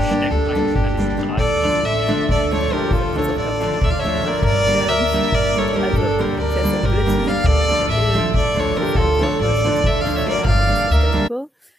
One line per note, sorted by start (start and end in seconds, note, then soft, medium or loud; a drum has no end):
0.00 0.28 D4 loud
0.00 0.32 G4 loud
0.09 0.26 D3 medium
0.09 0.26 G3 medium
0.09 0.26 A#3 medium
0.09 0.27 D4 medium
0.09 snare soft
0.29 0.58 D2 medium
0.29 0.73 D4 medium
0.29 0.77 A4 medium
0.29 snare soft
0.43 snare soft
0.55 0.72 D3 medium
0.55 0.72 G3 medium
0.55 0.72 A#3 medium
0.55 0.72 D4 medium
0.55 snare soft
0.66 snare soft
0.74 1.13 G1 medium
0.74 1.23 D4 medium
0.74 1.23 G4 medium
0.74 kick medium
0.87 snare soft
0.97 1.14 D3 medium
0.97 1.14 G3 medium
0.97 1.14 A#3 medium
0.97 1.15 D4 medium
0.97 snare soft
1.08 snare soft
1.17 1.33 D3 soft
1.17 1.34 G3 medium
1.17 1.34 A#3 soft
1.17 1.34 D4 medium
1.17 snare soft
1.38 1.65 D2 medium
1.38 1.81 A4 medium
1.38 1.86 D5 loud
1.38 kick medium
1.62 1.79 D3 medium
1.62 1.79 F3 soft
1.62 1.80 A3 medium
1.62 1.80 D4 medium
1.62 snare soft
1.74 snare soft
1.83 2.11 A1 medium
1.83 2.29 A4 medium
1.83 2.30 E5 medium
1.83 snare soft
2.07 2.24 D3 medium
2.07 2.24 F3 medium
2.07 2.24 A3 medium
2.07 2.25 D4 medium
2.07 snare soft
2.19 snare soft
2.29 2.66 D2 medium
2.29 2.51 A4 medium
2.29 2.51 D5 medium
2.29 kick medium
2.51 2.67 D3 medium
2.51 2.67 F3 medium
2.51 2.67 A3 medium
2.51 2.68 D4 medium
2.51 2.71 A4 medium
2.51 2.75 C#5 medium
2.51 snare soft
2.62 snare soft
2.70 2.86 D3 medium
2.70 2.87 F3 soft
2.70 2.87 A3 soft
2.70 2.87 D4 medium
2.70 2.92 G4 medium
2.70 2.94 A#4 medium
2.70 snare soft
2.91 3.18 D2 medium
2.91 3.16 F4 loud
2.91 3.19 A4 medium
2.91 kick medium
3.14 3.31 D3 medium
3.14 3.31 F3 medium
3.14 3.32 A3 medium
3.14 3.32 D4 medium
3.14 3.36 A4 medium
3.14 3.37 C#5 medium
3.14 snare soft
3.27 snare soft
3.36 3.63 A1 medium
3.36 3.79 A4 medium
3.36 3.86 D5 medium
3.36 snare soft
3.60 3.77 D3 medium
3.60 3.77 F3 medium
3.60 3.77 A3 medium
3.60 3.78 D4 medium
3.60 snare soft
3.72 snare soft
3.81 4.18 D2 medium
3.81 3.89 A4 medium
3.81 3.92 E5 medium
3.81 kick medium
3.87 3.95 D5 medium
3.87 4.01 F5 medium
3.99 4.24 C#5 medium
3.99 4.29 E5 medium
4.04 4.19 D3 medium
4.04 4.19 F3 medium
4.04 4.20 A3 medium
4.04 4.20 D4 medium
4.04 snare soft
4.15 snare soft
4.22 4.38 D3 medium
4.22 4.39 F3 soft
4.22 4.38 A3 soft
4.22 4.39 D4 medium
4.22 4.42 A#4 medium
4.22 snare soft
4.27 4.44 D5 medium
4.42 4.70 G1 loud
4.42 4.85 A#4 loud
4.42 4.90 D5 loud
4.42 kick medium
4.67 4.83 D3 medium
4.67 4.84 G3 medium
4.67 4.84 A#3 medium
4.67 4.84 D4 medium
4.67 snare soft
4.78 snare soft
4.87 5.14 D2 medium
4.87 5.33 A#4 medium
4.87 5.36 E5 loud
4.87 snare soft
5.12 5.28 D3 medium
5.12 5.29 G3 medium
5.12 5.29 A#3 medium
5.12 5.29 D4 medium
5.12 snare soft
5.23 snare soft
5.32 5.69 G1 medium
5.32 5.57 A#4 medium
5.32 5.60 D5 loud
5.32 kick medium
5.54 5.70 D3 medium
5.54 5.71 G3 medium
5.54 5.71 A#3 medium
5.54 5.71 D4 medium
5.54 5.76 A4 medium
5.54 snare soft
5.59 5.78 C#5 medium
5.65 snare soft
5.73 5.89 D3 soft
5.73 5.90 G3 medium
5.73 5.90 A#3 soft
5.73 5.90 D4 medium
5.73 5.97 A#4 loud
5.73 snare soft
5.78 5.96 G4 medium
5.93 6.20 G1 medium
5.93 6.20 D4 medium
5.93 6.22 A4 loud
5.93 kick medium
6.07 snare soft
6.19 6.35 D3 medium
6.19 6.35 G3 medium
6.19 6.35 A#3 medium
6.19 6.36 D4 medium
6.19 6.39 G4 medium
6.19 6.39 A#4 medium
6.19 snare soft
6.37 6.65 D2 loud
6.37 6.82 A#4 medium
6.37 6.87 D5 medium
6.37 snare soft
6.50 snare soft
6.63 6.79 D3 medium
6.63 6.79 G3 medium
6.63 6.80 A#3 medium
6.63 6.80 D4 medium
6.63 snare soft
6.83 7.20 G1 medium
6.83 7.26 G4 medium
6.83 7.29 A#4 medium
6.83 kick medium
6.94 snare soft
7.06 7.21 D3 medium
7.06 7.22 G3 medium
7.06 7.22 A#3 medium
7.06 7.22 D4 medium
7.06 snare soft
7.15 snare soft
7.24 7.40 D3 medium
7.24 7.41 G3 medium
7.24 7.41 A#3 soft
7.24 7.41 D4 medium
7.24 7.46 D5 medium
7.24 7.48 F5 loud
7.44 7.71 D2 medium
7.44 7.90 A4 medium
7.44 7.89 D5 loud
7.44 kick medium
7.69 7.85 D3 medium
7.69 7.86 F3 medium
7.69 7.86 A3 medium
7.69 7.86 D4 medium
7.69 snare soft
7.79 snare soft
7.89 8.16 A1 loud
7.89 8.32 A4 medium
7.89 8.31 E5 loud
7.89 snare soft
8.14 8.30 D3 medium
8.14 8.30 F3 medium
8.14 8.31 A3 medium
8.14 8.31 D4 medium
8.14 snare soft
8.24 snare soft
8.34 8.71 D2 medium
8.34 8.57 A4 medium
8.34 8.61 D5 loud
8.34 kick medium
8.54 8.71 D3 medium
8.54 8.72 F3 medium
8.54 8.72 A3 medium
8.54 8.72 D4 medium
8.54 snare soft
8.59 8.77 A4 medium
8.59 8.79 C#5 medium
8.67 snare soft
8.76 8.91 D3 medium
8.76 8.91 F3 medium
8.76 8.92 A3 soft
8.76 8.92 D4 medium
8.76 8.96 G4 medium
8.76 8.98 A#4 loud
8.76 snare soft
8.95 9.22 D2 loud
8.95 9.22 F4 loud
8.95 9.24 A4 loud
8.95 kick medium
9.19 9.35 D3 medium
9.19 9.35 F3 medium
9.19 9.36 A3 medium
9.19 9.36 D4 medium
9.19 9.40 A4 medium
9.19 9.41 C#5 loud
9.19 snare soft
9.39 9.66 A1 loud
9.39 9.82 A4 medium
9.39 9.88 D5 medium
9.39 snare soft
9.64 9.80 D3 medium
9.64 9.80 F3 medium
9.64 9.81 A3 medium
9.64 9.81 D4 medium
9.64 snare soft
9.74 snare soft
9.84 10.21 D2 medium
9.84 10.01 A4 medium
9.84 10.02 E5 medium
9.84 kick medium
9.99 10.13 D5 medium
9.99 10.18 F5 medium
10.05 10.21 D3 medium
10.05 10.22 F3 medium
10.05 10.22 A3 medium
10.05 10.22 D4 medium
10.05 snare soft
10.15 10.27 C#5 medium
10.15 10.27 E5 medium
10.15 snare soft
10.25 10.41 D3 medium
10.25 10.41 F3 soft
10.25 10.42 A3 soft
10.25 10.42 D4 medium
10.25 10.45 A#4 medium
10.25 10.45 D5 medium
10.25 snare soft
10.45 10.71 G1 medium
10.45 10.88 D5 medium
10.45 10.93 F5 loud
10.45 kick medium
10.67 10.84 D3 medium
10.67 10.84 G3 medium
10.67 10.85 A#3 medium
10.67 10.85 D4 medium
10.67 snare soft
10.80 snare soft
10.90 11.16 D2 loud
10.90 11.29 A#4 medium
10.90 11.29 E5 medium
10.90 snare soft
11.12 11.29 D3 medium
11.12 11.29 G3 medium
11.12 11.29 A#3 medium
11.12 11.29 D4 medium
11.12 snare soft
11.24 snare soft